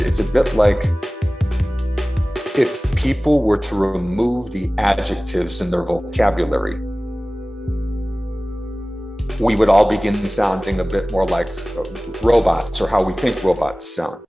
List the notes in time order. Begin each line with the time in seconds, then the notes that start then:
Already playing: E4 B4
0.08 E1 G4 D5, kick, closed hi-hat
0.18 snare
0.27 closed hi-hat
0.37 closed hi-hat
0.46 snare, closed hi-hat
0.65 G1, kick, closed hi-hat
0.84 E2, closed hi-hat
1.03 snare, closed hi-hat
1.22 kick, closed hi-hat
1.41 B1, kick, closed hi-hat
1.51 snare
1.60 kick, closed hi-hat
1.79 closed hi-hat
1.98 snare, closed hi-hat
2.17 G1, kick, closed hi-hat
2.36 snare, closed hi-hat
2.46 snare, closed hi-hat
2.55 snare, closed hi-hat
2.65 snare, closed hi-hat
2.74 snare, open hi-hat
2.84 E1, snare
2.93 A1, kick, closed hi-hat
3.03 B1, snare
3.12 A1 C4 G4 A4 B4
4.63 A1
6.15 A1
7.67 A1
9.19 F1 E4 B4, closed hi-hat
9.29 snare
9.38 closed hi-hat
9.48 closed hi-hat
9.57 closed hi-hat
9.76 closed hi-hat
9.95 closed hi-hat
10.14 snare, open hi-hat
10.24 snare
10.33 closed hi-hat
10.43 snare
10.52 closed hi-hat
10.62 snare
10.71 F1, closed hi-hat
10.90 closed hi-hat
11.09 closed hi-hat
11.28 snare, closed hi-hat
11.47 closed hi-hat
11.57 snare
11.66 snare, closed hi-hat
11.85 closed hi-hat
11.95 snare
12.04 closed hi-hat
12.14 snare
12.23 F1, closed hi-hat
12.33 snare
12.42 closed hi-hat
12.52 closed hi-hat
12.61 closed hi-hat
12.80 closed hi-hat
12.99 closed hi-hat
13.18 snare, closed hi-hat
13.28 snare, closed hi-hat
13.37 snare, closed hi-hat
13.56 closed hi-hat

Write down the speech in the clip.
it's a bit like if people were to remove the adjectives in their vocabulary, we would all begin sounding a bit more like robots or how we think robots sound